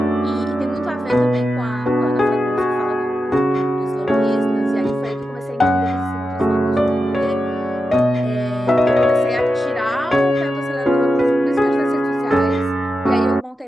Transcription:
felt piano
Already playing: F#2 A3 D4 F#4 A4 D5
1.10 B2 B4
1.86 B3 D4 F#4
2.19 G#4
2.58 F#4
3.32 C#3 F#4
4.08 A3 C#4 F#4 C#5
4.85 C#3
5.60 F#2 F#5
6.40 C#3 A3 F#4
6.77 D5
7.15 C#5
7.91 B2 D#5
8.67 B3 D#4 F#4 E5
8.78 D#5
8.87 C#5
8.96 D#5
9.03 C#5
9.38 B4
10.11 C#3 C#5
10.86 B3 C#4 F4
11.19 B4
11.57 G#4
12.31 F#2 A4
13.05 A3 C#4 F#4

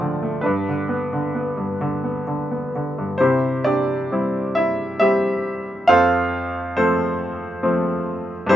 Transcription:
grand piano
Already playing: D2 A2 F3 A3 F4 C5 D5
0.00 D3
0.22 A3
0.41 D4 B4
0.46 G2
0.69 D3
0.89 B3
1.13 D3
1.35 B3
1.57 G2
1.81 D3
2.04 B3
2.27 D3
2.51 B3
2.75 D3
2.98 G2
3.18 C3 C4 E4 G4 C5
3.64 D4 G4 D5
4.12 G3 C4 E4
4.55 E4 E5
5.00 G3 C4 E4 G4 E5
5.88 F2 F4 A4 C5 F5
6.76 F3 A3 C4 A4 C5
7.63 F3 A3 C4
8.47 G2 C4 E4 G4 C5

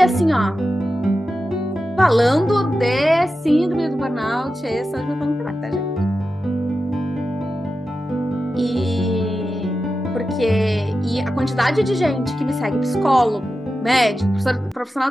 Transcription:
nylon-string guitar
Already playing: F#2 F#3 A3 B3
0.13 G2
0.36 G3
0.58 B3
0.80 E4
1.03 G3
1.28 E4
1.51 F#4
1.76 E4
1.98 A2
2.23 E3
2.46 C4
2.72 G4
2.97 D3
3.21 D4
3.48 B3
3.74 G4
3.99 D4
4.22 G4
4.46 A4
4.71 G4
4.97 D3
5.22 D4
5.48 A3
5.72 F#4
5.96 G2
6.20 D3
6.44 B3
6.69 D4
6.92 D3
7.16 D4
7.41 E4
7.65 D4
7.87 D3
8.09 B3
8.31 A3
8.54 B3
8.75 F#2
8.98 F#3
9.20 A3
9.40 D4
9.63 F#3
9.84 D4
10.05 E4
10.28 D4
10.48 G2
10.72 D3
10.92 B3
11.16 D4
11.39 C3
11.61 C4
11.81 A3
12.04 E4
12.25 D3
12.48 D4
12.71 B3
12.94 G4
13.18 D3
13.43 A3
13.66 C4
13.93 F#4
14.20 G2
14.45 D3

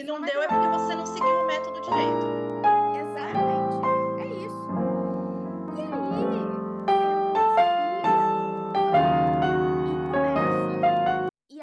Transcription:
grand piano
0.49 F2 F3 A3 E4 A4 A5
1.21 C5 C6
1.87 A#2 G#3
1.92 D4 A#4 A#5
1.98 E4
2.64 G#4 G#5
3.29 A2 E3
3.35 G3 G4 G5
3.40 C4
3.83 C5 C6
4.69 F#2 E3
4.76 A#3 C4
5.45 E4
5.68 D#4
5.92 C#4
6.11 F2
6.15 F3 G3
6.22 A3
6.88 G4 G5
7.35 A4 A5
7.57 F4 F5
8.03 E3 G3 A4 A5
8.75 G4 G5
8.92 D#2 F4 F5
8.96 C#3 F#3
9.04 D#4
9.42 F#4 F#5
10.13 C#4 C#5
10.35 G#2 D#3 F#3 A#3 C4 D#4 D#5
10.83 F4 F5
11.06 F#4 F#5

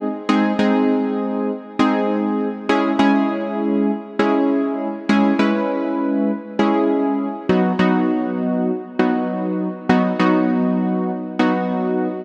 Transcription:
analog polysynth
0.29 G#3 C4 D#4 G#4
0.59 G#3 C4 D#4 G#4
1.79 G#3 C4 D#4 G#4
2.69 G#3 C#4 E4 G#4
2.99 G#3 C#4 E4 G#4
4.19 G#3 C#4 E4 G#4
5.09 G#3 C#4 E4 G#4
5.39 G#3 C#4 E4 B4
6.59 G#3 C#4 E4 G#4
7.49 F#3 B3 D#4 F#4
7.79 F#3 B3 D#4 F#4
8.99 F#3 B3 D#4 F#4
9.89 F#3 B3 D#4 F#4
10.19 F#3 B3 D#4 F#4
11.39 F#3 B3 D#4 F#4

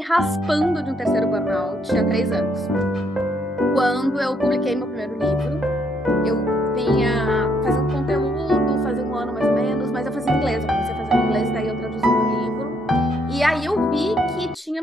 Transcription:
grand piano
0.18 G2 G5
0.61 F#5
1.05 G3 B3 D4 E5
1.47 D5
1.89 F#2 A3 D4 C5
2.32 D5
2.69 G2
2.74 B4
3.16 C5
3.58 G3 B3 D4 B4
4.40 G3 B3 D4 D5
5.21 D2 D5
5.62 C5
6.05 F#3 A3 D4 B4
6.47 A4
6.87 C#2 A3 E4 G4
7.28 A4
7.67 D2 F#4
8.08 G4
8.50 A3 D4 F#4
9.41 A3 D4 D5
10.27 D#2 F#5
10.69 G5
11.11 A3 B3 F#4 F#5
12.03 A3 B3 F#4 B5
12.89 E2 G5
13.76 G3 B3 E4
14.17 F#5

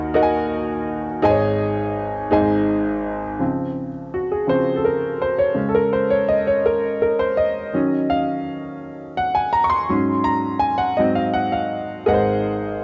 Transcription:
grand piano
Already playing: D#2 D#3 D#4 F#4 A#4 D#5 F#5
0.14 D#4 F#4 A#4 D#5 F#5
0.23 G#5
1.22 G#1 G#2 D#4 G#4 C5 D#5 G#5
1.30 C#5
2.31 G#1 G#2 D#4 G#4 C5 D#5 G#5
3.39 C#3 F3 C4
4.14 F#4
4.31 G#4
4.47 C#3 F3 C4 C5
4.76 A4
4.85 A#4
5.22 C5
5.39 C#5
5.54 C#3 G#3 C#4
5.69 A4
5.75 A#4
5.93 C5
6.10 C#5
6.29 D#5
6.47 C#5
6.66 A#4
7.02 A#4
7.19 C5
7.37 D#5
7.73 D#3 F#3 C#4
8.10 F5
9.17 F#5
9.35 G#5
9.53 A#5
9.64 C#6
9.70 C6
9.89 G#2 F#3 C#4
10.24 A#5
10.59 G#5
10.78 F#5
10.97 G#2 F#3 C4 D#5
11.15 F5
11.33 F#5
11.52 F5
12.06 G#1 G#2 G#4 A#4 B4 D#5 F#5
12.14 C5

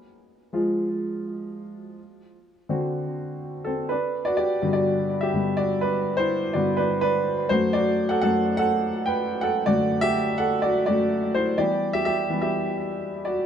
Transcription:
upright piano
0.53 F3 G#3 F4
2.69 D3 C4 F#4
3.65 C4 A4
3.89 D4 B4
4.25 F#4 D5
4.37 G4 D5
4.62 G2 B2 D3
4.73 F#4 D5
5.21 G4 E5
5.34 G2 D3 B3
5.57 F#4 D5
5.81 D4 B4
6.17 E4 C5
6.53 G2 D3 B3 F#4 D5
6.77 D4 B4
7.01 D4 B4
7.49 F#2 F#3 A3 F#4 C5
7.73 F#4 D5
8.09 A4 F#5
8.21 F#2 F#3 A3 A4 F#5
8.57 A4 F#5
9.06 B4 G5
9.41 A4 F#5
9.66 F#2 D3 A3 F#4 D5
10.01 G4 E5
10.38 A4 F#5
10.62 F#4 D5
10.86 F#2 F#3 A3 F#4 D5
11.35 E4 C5
11.58 E3 G3 B3 G4 D5
11.93 G4 E5
12.05 G4 E5
12.29 E3 G3 B3
12.42 G4 E5
13.25 F#4 D5

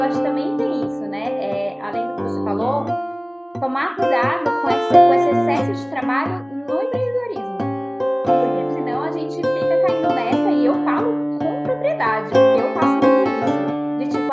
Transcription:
steel-string acoustic guitar
Already playing: D3 C4 D4
0.14 D2 C4
0.59 C4
0.82 D2
1.25 C4
1.52 D2
1.93 F4
2.18 G2
2.61 A2
2.87 A#2 F4
3.55 A#2
3.98 F4 C5
4.23 A#2
4.46 A#4
4.66 F4
4.70 A4
4.90 C3 F4
5.31 A#2
5.59 A2 C#4
6.02 C#4
6.26 A2
6.68 C5
6.94 A2
7.36 G4
7.60 A2 C#4
8.00 C5
8.25 D2 D3 C4 F4 A4
8.93 D2
9.43 C5
9.62 D2
9.88 A4
10.03 F4
10.10 A4
10.30 D2 D4
10.74 D3
10.98 D2 D3
11.40 D3
11.65 D2
12.06 A4
12.32 A2 A3 C#4 G4 C5
12.58 A4
12.75 G4
12.82 C#4
13.02 C#4 C5
13.26 A4
13.41 C#3
13.47 D4
13.68 D2 D3
14.11 D3 A4

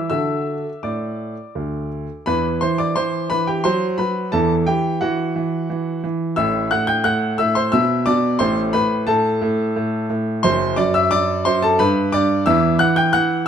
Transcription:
grand piano
Already playing: E3
0.10 D3 F#4 A4 E5 E6
0.83 A2 D5 D6
1.55 D2
2.26 E2 E3 B4 B5
2.61 E3 C5 C6
2.78 D5 D6
2.96 E3 C5 C6
3.30 E3 B4 B5
3.47 G4 G5
3.64 F#3 C5 C6
3.98 F#3 B4 B5
4.32 E2 E3 A4 A5
4.66 E3 G4 G5
5.01 E3 F#4 F#5
5.36 E3
5.70 E3
6.04 E3
6.36 A1 A2 E5 E6
6.71 A2 F#5 F#6
6.87 G5 G6
7.04 A2 F#5 F#6
7.38 A2 E5 E6
7.55 C5 C6
7.72 B2 E5 E6
8.06 B2 D5 D6
8.39 A1 A2 C5 C6
8.73 A2 B4 B5
9.07 A2 A4 A5
9.42 A2
9.76 A2
10.10 A2
10.43 F#1 F#2 C5 C6
10.76 F#2 D5 D6
10.94 E5 E6
11.11 F#2 D5 D6
11.45 F#2 C5 C6
11.62 A4 A5
11.79 G2 B4 B5
12.12 G2 D5 D6
12.46 E2 E3 E5 E6
12.79 E3 F#5 F#6
12.96 G5 G6
13.13 E3 F#5 F#6

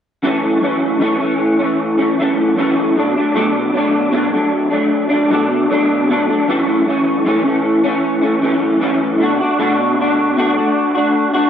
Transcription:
clean electric guitar
0.22 F#2 E3 A3 C#4
0.60 F#2 E3 A3 C#4
0.99 F#2 E3 A3 C#4
1.19 E3 A3 C#4
1.59 E3 A3 C#4
1.98 E3 A3 C#4
2.18 F#2 E3 A3 C#4
2.57 F#2 E3 A3 C#4
2.95 B2 F#3 A3 D4
3.16 F#3 A3 D4
3.34 B2 F#3 A3 D4
3.73 B2 F#3 A3 D4
4.11 B2 F#3 A3 D4
4.32 F#3 A3 D4
4.70 F#3 A3 D4
5.09 F#3 A3 D4
5.29 B2 F#3 A3 D4
5.69 B2 F#3 A3 D4
6.08 B2 F#3 A3 D4
6.27 A3 D4
6.32 F#3
6.48 F#2 E3 A3 C#4
6.86 F#2 E3 A3 C#4
7.25 F#2 E3 A3 C#4
7.45 E3 A3 C#4
7.84 A3 C#4
7.88 E3
8.21 E3 A3 C#4
8.42 F#2 E3 A3 C#4
8.80 F#2 E3 A3 C#4
9.19 B2 A3 D4 F#4
9.40 A3 D4 F#4
9.59 B2 A3 D4 F#4
9.98 B2 A3 D4 F#4
10.36 B2 A3 D4 F#4
10.56 A3 D4 F#4
10.94 A3 D4 F#4
11.33 A3 D4 F#4

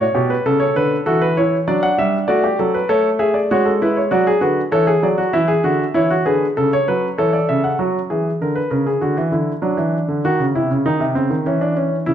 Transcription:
grand piano
0.00 C#5
0.15 B2 G4
0.30 B4
0.46 C#3 A4
0.60 C#5
0.76 D3 B4
1.06 E3 F#4 A4
1.22 B4
1.37 E4 C#5
1.68 F#3 D4 D5
1.83 F#5
1.98 G3 E5
2.28 A3 F#4 D5
2.44 G4
2.59 F#3 A4
2.74 B4
2.89 A3 A4 C#5
3.19 G#4 E5
3.34 D5
3.51 G#3 F#4 C#5
3.65 A4
3.82 E4 B4
3.96 C#5
4.11 F#3 F#4 D5
4.27 G#4
4.41 D3 F#4 B4
4.72 E3 A4 C#5
4.87 G#4
5.03 F#3 D5
5.18 F#4
5.33 E3 E4 E5
5.48 G#4
5.64 D3 F#4
5.94 E3 E4 C#5
6.10 F#4
6.25 D3 G#4 B4
6.57 C#3 A4
6.73 C#5
6.88 F#3 B4
7.18 E3 A4 C#5
7.33 D5
7.49 C#3 E5
7.64 F#5
7.79 F#3 F#4
8.10 E3 G#4
8.41 D3 A#4
8.55 B4
8.70 C#3 A#4
8.87 G#4
9.01 D3 F#4
9.17 E3
9.32 D3 E4
9.62 F#3 D4
9.77 E3
10.08 D3
10.25 D#3 F#4
10.39 C#3
10.55 C3 E4
10.71 C#3
10.86 D#3 D#4
11.00 C3
11.15 C#3 C4
11.30 D#3
11.46 E3 C#4
11.61 D4
11.77 C#4
12.06 C#3 E4

